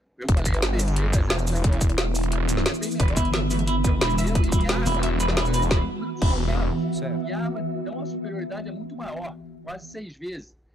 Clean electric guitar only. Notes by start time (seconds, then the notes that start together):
3.00 B4
3.17 E4
3.34 E5
3.51 B4
3.67 E4
3.84 B4
4.01 E4
4.18 E5
4.35 B4
4.52 E4
4.69 B4
4.86 E4
5.03 E5
5.20 B4
5.37 E4
5.54 B4
5.71 E4
6.22 E4